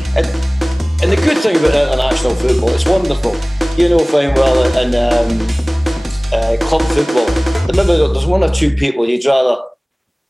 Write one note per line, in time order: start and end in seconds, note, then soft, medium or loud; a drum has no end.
0.05 0.78 C2 loud
0.05 ride medium
0.24 kick loud
0.24 ride medium
0.34 snare soft
0.42 ride medium
0.61 snare loud
0.61 ride medium
0.71 ride soft
0.80 1.19 D#2 medium
0.80 kick medium
0.80 ride medium
0.99 ride medium
1.09 snare medium
1.17 1.27 F2 medium
1.17 snare medium
1.17 ride medium
1.22 snare medium
1.22 ride medium
1.28 snare loud
1.28 ride medium
1.36 snare loud
1.36 ride medium
1.46 kick medium
1.55 snare loud
1.55 ride medium
1.65 1.73 A#1 loud
1.65 snare loud
1.65 ride medium
1.74 2.28 G1 medium
1.74 kick loud
1.74 ride medium
1.92 ride medium
2.11 snare loud
2.11 ride medium
2.21 snare soft
2.30 2.50 A#1 medium
2.30 kick medium
2.30 ride medium
2.40 snare soft
2.48 2.87 D2 medium
2.48 open hi-hat medium
2.59 kick medium
2.67 snare medium
2.67 ride medium
2.86 3.03 G1 medium
2.86 snare loud
2.86 ride medium
2.96 kick medium
3.05 3.78 G1 loud
3.05 ride medium
3.23 kick loud
3.23 ride medium
3.34 snare soft
3.42 ride medium
3.61 snare loud
3.61 ride medium
3.71 ride soft
3.80 3.97 A#1 medium
3.80 kick medium
3.80 ride medium
3.99 ride medium
4.09 snare medium
4.28 4.56 A#1 medium
4.36 snare loud
4.36 ride medium
4.46 snare loud
4.46 ride medium
4.55 4.72 D2 medium
4.55 snare loud
4.55 ride medium
4.65 snare loud
4.65 ride medium
4.74 5.28 G1 loud
4.74 kick loud
4.74 ride medium
4.92 ride medium
5.11 snare loud
5.11 ride medium
5.21 snare soft
5.30 5.50 A#1 medium
5.30 kick loud
5.30 ride medium
5.40 snare soft
5.49 5.88 D2 medium
5.49 open hi-hat medium
5.59 kick medium
5.67 snare medium
5.67 ride medium
5.86 6.03 G1 loud
5.86 snare loud
5.86 ride medium
5.96 kick medium
6.05 6.78 G1 loud
6.05 kick loud
6.05 ride medium
6.24 ride medium
6.42 ride medium
6.61 snare loud
6.61 ride medium
6.71 ride soft
6.80 6.97 A#1 medium
6.80 snare loud
6.80 ride medium
6.90 snare loud
6.90 ride medium
6.99 snare loud
6.99 ride medium
7.09 snare loud
7.09 ride medium
7.17 snare loud
7.17 ride medium
7.27 7.35 A#1 medium
7.27 snare loud
7.27 ride medium
7.36 7.56 C2 medium
7.36 snare loud
7.36 ride medium
7.46 snare loud
7.46 ride medium
7.55 7.67 G2 medium
7.55 snare loud
7.55 ride medium
7.65 7.73 D1 loud
7.65 kick medium
7.74 8.82 C2 medium
7.74 kick loud
7.74 open hi-hat medium